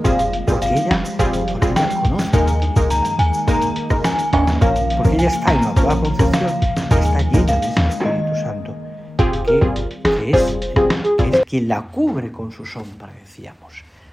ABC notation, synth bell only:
X:1
M:4/4
L:1/8
Q:1/4=105
K:Fm
V:1 name="Synth bell"
f2 f4 g2 | a2 b a b2 a a | f2 a b3 f2 | a2 f2 e3 z |
z8 |]